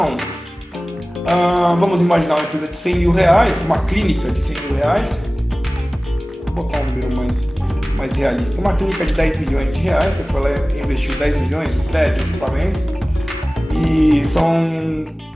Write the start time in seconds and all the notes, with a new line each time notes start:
Already playing: C#4 D#4 F#4 A#4
0.06 closed hi-hat
0.20 clap, closed hi-hat
0.34 closed hi-hat
0.47 closed hi-hat
0.61 closed hi-hat
0.74 F3 C#4 F4 G#4 C5, closed hi-hat
0.88 closed hi-hat
1.02 closed hi-hat
1.15 F3 C#4 F4 G#4 C5, closed hi-hat
1.29 clap, closed hi-hat
1.43 closed hi-hat
1.56 closed hi-hat
1.70 F3 C#4 F4 G#4 C5, closed hi-hat
1.84 closed hi-hat
1.97 closed hi-hat
2.11 G#5, closed hi-hat
2.25 closed hi-hat
2.38 D#5, clap, closed hi-hat
2.52 closed hi-hat
2.65 closed hi-hat
2.79 closed hi-hat
2.93 D#2 D#4 F4 F#4 C#5, kick, closed hi-hat
3.06 closed hi-hat
3.20 D#2, closed hi-hat
3.33 D#4 F4 F#4 C#5, kick, closed hi-hat
3.47 F2, clap, closed hi-hat
3.61 closed hi-hat
3.74 D#2, kick, closed hi-hat
3.88 closed hi-hat
4.02 D#4 F4 F#4 C#5, kick, closed hi-hat
4.15 closed hi-hat
4.29 D#2, kick, closed hi-hat
4.43 closed hi-hat
4.56 clap, closed hi-hat
4.70 C#2, closed hi-hat
4.83 A#1 C#4 F4 G#4 A#4, closed hi-hat
4.97 G#1, closed hi-hat
5.11 A#1, kick, closed hi-hat
5.25 closed hi-hat
5.38 A#1, closed hi-hat
5.52 C#4 F4 G#4 A#4, kick, closed hi-hat
5.65 C#2, clap, closed hi-hat
5.79 closed hi-hat
5.93 A#1, kick, closed hi-hat
6.06 C#4 F4 G#4 A#4, closed hi-hat
6.20 closed hi-hat
6.34 closed hi-hat
6.47 A#1 A#5, kick, closed hi-hat
6.61 closed hi-hat
6.75 A#1 G#5, clap, closed hi-hat
6.88 closed hi-hat
7.02 F#1 C#4 D#4 F#4 A#4 D#5, closed hi-hat
7.16 closed hi-hat
7.29 kick, closed hi-hat
7.43 closed hi-hat
7.56 F#1, closed hi-hat
7.70 C#4 D#4 F#4 A#4, kick, closed hi-hat
7.84 F#1, clap, closed hi-hat
7.97 closed hi-hat
8.11 G#1, kick, closed hi-hat
8.25 closed hi-hat
8.38 C#4 D#4 F#4 G#4, kick, closed hi-hat
8.52 closed hi-hat
8.65 F#1, kick, closed hi-hat
8.79 closed hi-hat
8.93 clap, closed hi-hat
9.06 F#1, closed hi-hat
9.20 F1, closed hi-hat
9.34 F#1, closed hi-hat
9.47 F1 C#4 F4 G#4 C5, kick, closed hi-hat
9.61 closed hi-hat
9.75 F1, closed hi-hat
9.88 C#4 F4 G#4 C5, kick, closed hi-hat
10.02 F1, clap, closed hi-hat
10.16 closed hi-hat
10.29 F1, kick, closed hi-hat
10.43 C#4 F4 G#4 C5, closed hi-hat
10.56 F1 D#4 F4 A4 C5, kick, closed hi-hat
10.70 closed hi-hat
10.83 F1, kick, closed hi-hat
10.97 closed hi-hat
11.11 F1, clap, closed hi-hat
11.25 F1, closed hi-hat
11.38 F2, closed hi-hat
11.52 closed hi-hat
11.65 D#2 D#4 F4 F#4 C#5, kick, closed hi-hat, crash
11.79 C#4, closed hi-hat
11.93 D#2, closed hi-hat
12.06 D#4 F4 F#4 C#5, kick, closed hi-hat
12.20 F2 C#4, clap, closed hi-hat
12.33 F#3 D#4 F4 F#4 C#5, closed hi-hat
12.47 D#2 D#4, kick, closed hi-hat
12.61 C#4, closed hi-hat
12.74 F#3 D#4 F4 F#4 C#5, kick, closed hi-hat
12.88 D#4, closed hi-hat
13.02 D#2 C#4, kick, closed hi-hat
13.15 F#3 D#4 F4 F#4 C#5, closed hi-hat
13.29 clap, closed hi-hat
13.43 C#2 C#4, closed hi-hat
13.56 A#1 G#3 C#4 F4 G#4 A#4, closed hi-hat
13.70 G#1 C#4, closed hi-hat
13.84 A#1, kick, closed hi-hat
13.97 G#3, closed hi-hat
14.11 A#1 C#4, closed hi-hat
14.24 A#3 C#4 F4 G#4 A#4, kick, closed hi-hat
14.38 closed hi-hat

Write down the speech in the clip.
um. Uh, vamos imaginar uma empresa de 100 mil reais, uma clínica de 100 mil reais, vou botar um número mais, mais realista, uma clínica de 10 milhões de reais, você foi lá investiu 10 milhões no prédio, equipamento, e são